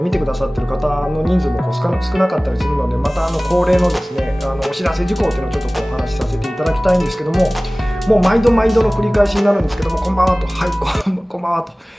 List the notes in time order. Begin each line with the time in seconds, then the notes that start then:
Already playing: F#4 A4 B4
0.12 E1 G4
0.57 E1 F#4
1.02 D1 G4
1.25 B1 F#4
1.59 B2 E4
1.92 B1 F#4
2.15 A4
2.38 B1
2.60 B1 B4
3.05 A1 C5, kick, closed hi-hat, crash
3.28 closed hi-hat
3.34 closed hi-hat
3.39 B4, closed hi-hat
3.45 closed hi-hat
3.51 closed hi-hat
3.73 A1 A4, closed hi-hat
3.79 closed hi-hat
3.84 closed hi-hat
3.90 closed hi-hat
3.95 clap, closed hi-hat
4.18 A1 G4, kick
4.41 closed hi-hat
4.63 A4, clap, closed hi-hat
4.86 A1 G4, kick, closed hi-hat
5.08 closed hi-hat
5.16 A1 F#4, kick, closed hi-hat
5.24 closed hi-hat
5.31 closed hi-hat
5.53 A1 G4, kick, closed hi-hat
5.61 closed hi-hat
5.69 closed hi-hat
5.76 A4, clap, closed hi-hat
5.99 A1 G4, kick
6.21 A2, kick, closed hi-hat
6.32 closed hi-hat
6.44 F#4, closed hi-hat
6.66 E1 B4, kick, closed hi-hat
6.89 closed hi-hat
6.94 closed hi-hat
7.00 A4, closed hi-hat
7.06 closed hi-hat
7.11 closed hi-hat
7.34 E1 G4, closed hi-hat
7.40 closed hi-hat
7.45 closed hi-hat
7.51 closed hi-hat
7.56 clap, closed hi-hat
7.79 E1 F#4, kick
8.02 closed hi-hat
8.24 D1 G4, clap, closed hi-hat
8.47 B1 F#4, kick, closed hi-hat
8.69 open hi-hat
8.81 B2 E4, kick
8.92 closed hi-hat
9.14 B1 F#4, kick, closed hi-hat
9.26 closed hi-hat
9.37 A4, clap, closed hi-hat
9.60 B1, kick
9.71 clap
9.82 B1 B4, kick, closed hi-hat
9.90 closed hi-hat
9.97 closed hi-hat
10.05 closed hi-hat
10.27 A1 C5, kick, closed hi-hat
10.50 closed hi-hat
10.55 closed hi-hat
10.61 B4, closed hi-hat
10.67 closed hi-hat
10.72 closed hi-hat
10.95 A1 A4, closed hi-hat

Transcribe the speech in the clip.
見てくださってる方の人数もこう少なかったりするのでまたあの恒例のですねあのお知らせ事項っていうのをちょっとこうお話しさせていただきたいんですけどももう毎度毎度の繰り返しになるんですけどもこんばんはと。はいこん こんばんはと。